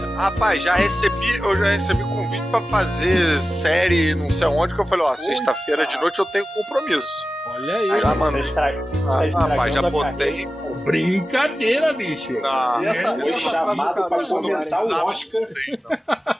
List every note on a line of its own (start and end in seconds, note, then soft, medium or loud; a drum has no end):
0.00 0.72 A#1 medium
0.00 4.26 F3 medium
0.00 4.26 A#3 medium
0.00 0.27 C#4 medium
0.00 4.26 C#4 medium
0.00 0.27 F4 soft
0.00 0.27 A#4 soft
0.00 4.26 A#4 medium
0.00 0.28 C#5 medium
0.00 0.78 D#5 loud
0.35 0.65 C#4 medium
0.35 0.66 F4 soft
0.35 0.66 A#4 medium
0.35 0.66 C#5 medium
0.35 kick medium
0.35 closed hi-hat medium
0.72 1.50 A#1 medium
0.72 1.04 C#4 medium
0.72 1.04 F4 medium
0.72 1.04 A#4 medium
0.72 1.04 D#5 medium
0.76 1.34 C#5 loud
0.76 snare loud
0.76 closed hi-hat medium
1.11 1.43 C#4 medium
1.11 1.43 F4 soft
1.11 1.43 A#4 soft
1.11 1.43 C#5 medium
1.16 closed hi-hat medium
1.40 1.75 A#4 medium
1.52 1.90 F2 medium
1.52 1.82 C#4 medium
1.52 1.83 F4 soft
1.52 1.83 A#4 medium
1.52 1.83 C5 medium
1.52 closed hi-hat medium
1.77 2.32 G#4 medium
1.92 2.67 A#2 medium
1.92 2.22 C#4 medium
1.92 2.22 F4 soft
1.92 2.22 A#4 soft
1.92 2.23 C#5 medium
1.92 kick loud
1.92 closed hi-hat medium
2.30 2.60 C#4 medium
2.30 2.61 F4 medium
2.30 2.61 A#4 soft
2.30 2.61 C#5 medium
2.30 closed hi-hat medium
2.37 3.88 F4 loud
2.69 3.07 A#1 medium
2.69 3.00 C#4 medium
2.69 3.00 F4 soft
2.69 3.01 A#4 soft
2.69 3.01 D#5 medium
2.69 closed hi-hat medium
3.09 3.84 F2 medium
3.09 3.39 C#4 medium
3.09 3.39 F4 soft
3.09 3.39 A#4 soft
3.09 3.40 C#5 medium
3.09 closed hi-hat medium
3.14 snare loud
3.48 3.79 C#4 medium
3.48 3.79 F4 medium
3.48 3.79 A#4 medium
3.48 3.80 C5 medium
3.48 closed hi-hat medium
3.88 4.25 F2 medium
3.88 4.19 C#4 medium
3.88 4.19 F4 medium
3.88 4.19 A#4 medium
3.88 4.20 C5 medium
3.88 closed hi-hat medium
4.27 4.89 A#1 medium
4.27 4.91 F3 medium
4.27 4.92 A#3 medium
4.27 4.58 C#4 medium
4.27 4.92 C#4 medium
4.27 4.59 F4 medium
4.27 4.92 A#4 medium
4.27 4.59 A#4 medium
4.27 4.60 C#5 medium
4.27 kick loud
4.27 closed hi-hat medium
4.27 crash medium
5.14 5.56 G#5 loud
5.54 5.92 F5 medium
5.94 6.79 F5 medium
6.78 7.17 D#5 medium
7.21 7.61 D#5 medium
7.62 8.47 D#5 loud
8.02 8.89 B1 medium
8.02 9.38 F#3 medium
8.02 9.39 B3 medium
8.02 8.36 D#4 medium
8.02 9.39 D#4 medium
8.02 8.36 F#4 medium
8.02 9.38 A4 medium
8.02 8.37 A4 medium
8.02 8.37 C#5 medium
8.02 kick medium
8.02 closed hi-hat medium
8.07 snare loud
8.47 8.82 D#4 medium
8.47 8.82 F#4 medium
8.47 8.82 A4 medium
8.47 8.82 C#5 medium
8.47 closed hi-hat medium
8.92 9.36 F#2 medium
8.92 9.28 D#4 medium
8.92 9.28 F#4 medium
8.92 9.28 A4 medium
8.92 9.28 B4 medium
8.92 closed hi-hat medium
9.36 13.56 A#1 medium
9.36 13.56 F3 medium
9.36 13.52 C#4 medium
9.36 13.56 C#4 medium
9.36 13.54 F4 medium
9.40 13.56 A#3 medium
9.40 13.57 A#4 medium
9.40 13.59 C#5 medium
9.40 kick loud
9.40 crash medium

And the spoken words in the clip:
Rapaz, já recebi, eu já recebi convite pra fazer série não sei onde, que eu falei, ó, sexta-feira de noite eu tenho compromisso. Olha aí. Aí já Tá mandei. estra- Ah, tá rapaz, já a botei. carreira. Brincadeira, bicho. Ah, E essa- Foi chamado para Caruso, comentar o Oscar.